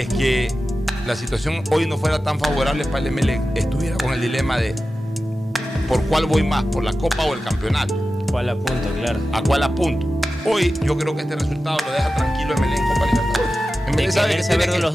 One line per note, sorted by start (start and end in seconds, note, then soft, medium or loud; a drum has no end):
0.00 0.18 C4 medium
0.00 0.18 E4 medium
0.06 2.38 A#2 medium
0.06 2.40 G3 medium
0.06 2.44 G3 medium
0.10 1.04 G1 loud
0.10 2.41 A3 medium
0.10 closed hi-hat medium
0.16 2.43 F4 medium
0.49 2.52 F4 medium
0.49 closed hi-hat medium
0.69 closed hi-hat soft
0.88 finger snap loud
0.88 closed hi-hat medium
1.27 1.49 G1 medium
1.27 closed hi-hat medium
1.47 2.40 G2 medium
1.66 2.52 A4 medium
1.66 closed hi-hat medium
2.05 kick medium
2.05 closed hi-hat medium
2.43 2.74 E1 loud
2.43 3.21 D3 medium
2.43 5.94 E3 medium
2.43 3.22 G#3 medium
2.43 3.23 B3 medium
2.43 finger snap loud
2.43 closed hi-hat medium
2.47 3.24 E4 medium
2.83 3.13 G#1 medium
2.83 3.30 B3 medium
2.83 closed hi-hat medium
3.18 5.50 C3 medium
3.18 5.51 G3 medium
3.18 kick loud
3.22 4.15 A1 loud
3.22 6.34 A2 medium
3.22 5.53 A3 medium
3.22 closed hi-hat medium
3.28 5.55 E4 medium
3.61 6.41 C4 medium
3.61 closed hi-hat medium
3.80 closed hi-hat soft
3.99 finger snap loud
3.99 closed hi-hat medium
4.39 4.54 A1 medium
4.39 kick medium
4.39 closed hi-hat medium
4.58 5.52 A2 loud
4.58 kick medium
4.77 6.41 E4 medium
4.77 closed hi-hat medium
5.16 closed hi-hat medium
5.54 6.33 C3 medium
5.54 6.32 G3 medium
5.54 6.35 A3 medium
5.54 finger snap loud
5.54 closed hi-hat medium
5.59 5.64 D#4 medium
5.66 6.39 E4 medium
5.75 5.90 A1 medium
5.75 kick medium
5.94 6.24 F#1 medium
5.94 6.33 G3 medium
5.94 kick medium
5.94 closed hi-hat medium
6.30 7.27 G1 loud
6.30 8.62 A#2 medium
6.30 8.63 G3 medium
6.30 8.67 G3 medium
6.30 kick loud
6.30 closed hi-hat medium
6.36 8.65 A3 medium
6.36 8.66 F4 medium
6.73 8.75 F4 medium
6.73 closed hi-hat medium
6.92 closed hi-hat soft
7.11 finger snap loud
7.11 closed hi-hat medium
7.50 7.65 G1 medium
7.50 kick medium
7.50 closed hi-hat medium
7.70 8.63 G2 loud
7.70 kick medium
7.89 8.75 A4 medium
7.89 closed hi-hat medium
8.28 kick medium
8.28 closed hi-hat medium
8.66 8.97 E1 loud
8.66 12.17 E3 medium
8.66 9.45 G#3 medium
8.66 9.46 B3 medium
8.66 9.44 D4 medium
8.66 finger snap loud
8.66 closed hi-hat medium
8.71 9.47 E4 medium
9.06 9.36 C#2 loud
9.06 9.53 B3 medium
9.06 closed hi-hat medium
9.41 12.51 D3 medium
9.41 12.52 G3 medium
9.45 10.39 D2 loud
9.45 12.95 D3 medium
9.45 12.54 C4 medium
9.45 kick loud
9.45 closed hi-hat medium
9.51 12.56 E4 medium
9.84 12.65 E4 medium
9.84 closed hi-hat medium
10.23 finger snap loud
10.23 closed hi-hat medium
10.62 10.77 D2 medium
10.62 kick medium
10.62 closed hi-hat medium
10.75 closed hi-hat medium
10.82 11.75 D3 loud
10.82 kick medium
10.88 closed hi-hat soft
11.01 13.36 G4 medium
11.01 closed hi-hat medium
11.40 kick medium
11.40 closed hi-hat medium
11.79 12.21 G5 medium
11.79 finger snap loud
11.79 closed hi-hat medium
11.99 12.20 D2 medium
11.99 kick medium
12.18 12.48 F#1 medium
12.18 12.65 C4 medium
12.18 12.60 A5 loud
12.18 kick loud
12.18 closed hi-hat medium
12.53 14.85 A#2 medium
12.53 14.86 G3 medium
12.53 kick loud
12.53 closed hi-hat medium
12.57 13.51 G1 loud
12.57 14.87 G3 medium
12.57 14.87 A3 medium
12.57 13.37 A#5 loud
12.63 14.87 F4 medium
12.77 closed hi-hat medium
12.95 13.34 A#3 medium
12.95 kick medium
12.95 closed hi-hat soft
13.15 closed hi-hat soft
13.34 14.87 A#3 medium
13.34 14.87 F4 medium
13.34 14.12 A4 medium
13.34 13.70 A5 loud
13.34 finger snap loud
13.34 closed hi-hat medium
13.54 closed hi-hat soft
13.68 13.76 F5 medium
13.74 13.95 G1 medium
13.74 14.87 E5 medium
13.74 closed hi-hat medium
13.93 14.87 G2 loud
13.93 kick medium
13.93 closed hi-hat soft
14.12 14.87 A4 medium
14.12 closed hi-hat medium
14.32 closed hi-hat soft
14.52 kick medium
14.52 closed hi-hat medium
14.62 closed hi-hat medium
14.71 closed hi-hat medium
14.81 closed hi-hat medium